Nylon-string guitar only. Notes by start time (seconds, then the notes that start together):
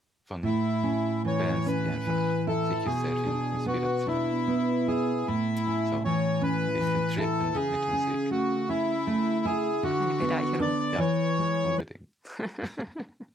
0.43 A2
0.83 C#4
1.25 E3
1.66 C#4
2.07 E3
2.47 E4
2.86 B2
3.26 D4
3.66 B3
4.07 D4
4.47 B3
4.88 E4
5.28 A2
5.67 C#4
6.05 E3
6.42 C#4
6.79 E3
7.18 E4
7.54 C#3
7.93 C#4
8.31 A3
8.69 C#4
9.07 A3
9.45 E4
9.83 D3
10.22 B3
10.60 B3 D4
10.98 E3
11.39 G#3